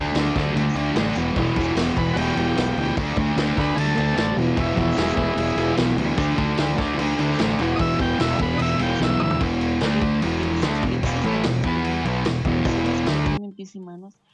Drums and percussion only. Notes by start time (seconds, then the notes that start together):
0.15 snare, crash
0.36 kick, snare, crash
0.56 crash
0.76 crash
0.96 snare, crash
1.16 crash
1.36 kick, crash
1.56 kick, crash
1.76 snare, crash
1.97 kick, crash
2.17 crash
2.37 crash
2.57 snare, crash
2.77 crash
2.97 kick, crash
3.17 kick, crash
3.38 snare, crash
3.57 kick, snare, crash
3.78 crash
3.98 crash
4.17 snare, crash
4.38 crash
4.57 kick, crash
4.77 kick, crash
4.98 snare, crash
5.17 kick, crash
5.38 crash
5.57 crash
5.77 snare, crash
5.98 crash
6.17 kick, crash
6.38 kick, crash
6.58 snare, crash
6.78 kick, snare, crash
6.99 crash
7.19 crash
7.39 snare, crash
7.59 crash
7.79 kick, crash
7.99 kick, crash
8.20 snare, crash
8.39 kick, crash
8.59 crash
8.79 crash
9.01 snare
9.10 high tom
9.20 mid tom
9.31 floor tom
9.41 kick, crash
9.61 crash
9.81 snare, crash
10.01 kick, crash
10.22 crash
10.43 crash
10.62 snare, crash
10.83 kick, crash
11.03 kick, crash
11.24 crash
11.43 snare, crash
11.64 kick, crash
11.84 crash
12.05 crash
12.25 snare, crash
12.45 kick, crash
12.65 kick, crash
12.86 crash
13.06 snare, crash
13.26 kick, crash